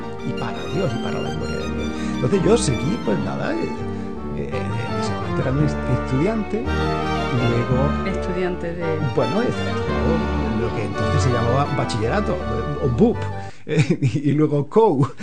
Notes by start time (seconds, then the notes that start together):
Already playing: A1 A2 A#3 D4 G4 A#4
0.01 G4 A#4 A#5
0.19 G1 G2 A#3 D4 G4 A#4 D5 D6
0.38 F5 F6
0.54 F1 F2 A3 G4 C5 D#5 D#6
0.73 F5 F6
0.90 D2 C4 F4 A#4 G5 G6
1.08 F5 F6
1.25 D#2 G3 A#3 D#4 A#4 G5 G6
1.43 F5 F6
1.61 D2 A#3 D#4 G4 D#5 D#6
1.78 D5 D6
1.95 C2 G3 G4 D#5 D#6
2.13 D5 D6
2.30 C2 A3 D#4 A4 C5 C6
2.48 D#5 D#6
2.67 D#2 F3 A4 D5 D6
2.85 C5 C6
3.03 C#2 E3 G3 C#4 E4 G4 A#4 A#5
3.22 A3 F#4 A4 A5
3.40 D2 D3 A#3 D4 G4 A4 A5
3.77 G1 G2 A#3 G4 G5
4.15 D2 D3 F#3 A3 D4 F#4 A4
4.23 D3
4.31 D3
4.40 D3
4.52 G2 G3 G4 D5 G5
4.70 A#2 A#3 A#4 G5 A#5
4.88 A2 A3 G4 A4 F5 A5
5.06 G2 G3 G4 D#5 G5
5.23 F2 F3 F4 A#4 D5 F5
5.41 D#2 D#3 D#4 C5 D#5
5.50 D2 D3 D4 A#4 D5
5.60 D3 F#4
5.96 A4
6.31 F#4
6.64 D#2 D#3 G3 A#3 D#4 G4 A#4 D#5 G5 A#5
6.83 D#3 G3 A#3 A4 A#4 F5 A5
7.01 D#2 D#3 G3 D#4 G4 A#4 D#5 G5
7.18 D#3 G3 A#3 F4 A#4 D5 F5
7.26 G4 D#5 G5
7.36 A1 D#3 A3 C4 F4 A4 C5 D5 F5
7.53 G3 A3 D#4 C5 D#5
7.71 D2 D3 A3 D4 D#4 F#4 A4 C5 D#5
7.89 F#3 A3 F#4
8.07 D2 D3 A3 D4 A4 D5
8.26 F#3 A3 F#4
8.45 D2 D3 A3 D4
8.62 F#3 A3 F#4
8.80 G2 G3 D4 G4 A#4 D5 G5
8.98 D3 A#3 G4 A#4 G5 A#5
9.16 G2 G3 D4 G4 A4 F5 A5
9.34 D3 A#3 G4 D#5 G5
9.50 G2 G3 D4 A#4 D5 F5
9.54 F4
9.70 D3 A#3 D#4 G4 C5 D#5
9.79 D4 A#4 D5
9.87 D2 D3 F#3 A3 D4 F#4 C5
10.05 D3 A3 C4 F#4
10.23 D2 F#3 A3 D4
10.41 D3 A3 C4 F#4
10.58 D2 F#3 A3 D4
10.76 D3 A3 C4 F#4
10.94 F#1 F#3 A3 D4 F#4 A4 D5 F#5
11.12 D3 F#3 D4 F#4
11.21 E4 C5 E5
11.29 F#1 F#3 A3 D4 F#4 D5 F#5
11.47 D3 F#3 D4 F#4 B4 D5
11.64 E2 E3 G3 B3 E4 A4 B4 F#5 A5
11.82 E3 G3 G4 E5 G5
11.86 B3
12.00 D2 F#3 A3 D4 F#4 G4 A4 D5 E5 G5
12.21 D3 F#3 D4 F#4
12.40 D2 F#3 A3 D4 F#4 A4 D5 F#5
12.58 D3 F#3 D4 F#4
12.76 D2 F#3 A3 F#4 A4
12.95 D3 F#3 D4 F#4
13.13 G1 G2 A4 B4 D5 G5 A5
13.31 G1 G2 G4 B4 D5 G5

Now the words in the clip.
y para Dios y para la gloria de Dios. Entonces yo seguí, pues nada, eh, eh, en ese momento era un estudiante, Luego. Estudiante de. Bueno, estaba estudiando lo que entonces se llamaba bachillerato, o BUP, y luego COU.